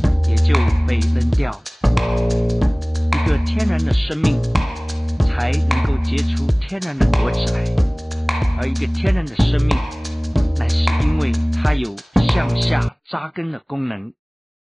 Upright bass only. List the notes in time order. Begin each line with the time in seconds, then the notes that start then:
0.04 D#2
1.84 A#1
2.62 D#2
4.24 A#1
4.55 D#2
5.20 D#2
7.01 A#1
7.78 D#2
9.39 A#1
9.71 D#2
10.36 D#2
12.16 A#1